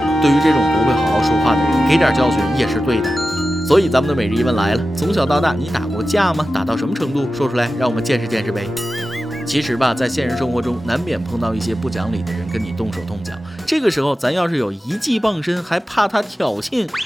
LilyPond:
<<
  \new Staff \with { instrumentName = "Soprano saxophone" } { \time 7/4 \key f \mixolydian \tempo 4 = 125 g''1. r4 | r1. r4 | r1. r4 | r1. r4 | }
  \new Staff \with { instrumentName = "Viola" } { \time 7/4 \key f \mixolydian bes'2 c''8 bes'2~ bes'8 g'8 f'8 ees'4 | r1. r4 | r1. r4 | r1. r4 | }
  \new Staff \with { instrumentName = "Marimba" } { \time 7/4 \key f \mixolydian ees'4 ees'8 f'4 ees'8 d'8 c'4 d'4 ees'8 f'4 | ees'4 f'4 ees'8 g'4 a'8 f'4 ees'8 d'4 c'8 | d'4 f'4 d'8 f'4 g'8 f'4 ees'8 d'4 c'8 | <f' a' c'' f''>1.~ <f' a' c'' f''>4 | }
  \new Staff \with { instrumentName = "Harmonium" } { \time 7/4 \key f \mixolydian <ees c' g'>1.~ <ees c' g'>4 | r1. r4 | r1. r4 | r1. r4 | }
  \new Staff \with { instrumentName = "Cello" } { \clef bass \time 7/4 \key f \mixolydian ees,1.~ ees,4 | f,1.~ f,4 | bes,1.~ bes,4 | f,1.~ f,4 | }
>>